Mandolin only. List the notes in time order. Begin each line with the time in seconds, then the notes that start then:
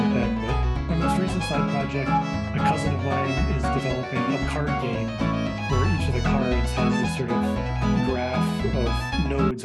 0.48 B3 E4 B4 G#5
1.00 C#4 G#4 E5 G#5
1.53 C#4 G#4 E5 G#5
2.05 C#4 G#4 E5 G#5
2.58 C#4 G#4 E5 G#5
3.10 A#3 F#4 C#5 F#5
3.63 A#3 F#4 C#5 F#5
4.15 A#3 F#4 C#5 F#5
4.67 A#3 F#4 C#5 F#5
5.19 A3 E4 C#5 A5
5.72 A3 E4 C#5 A5
6.24 B3 F#4 E5 G#5
6.77 B3 F#4 E5 G#5
7.28 B3 E4 B4 G#5
7.81 B3 E4 B4 G#5
8.33 B3 E4 B4 G#5
8.85 B3 E4 B4 G#5
9.37 C#4 G#4 E5 G#5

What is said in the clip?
with them. But my most recent side project, a cousin of mine is developing a card game where each of the cards has this sort of graph of nodes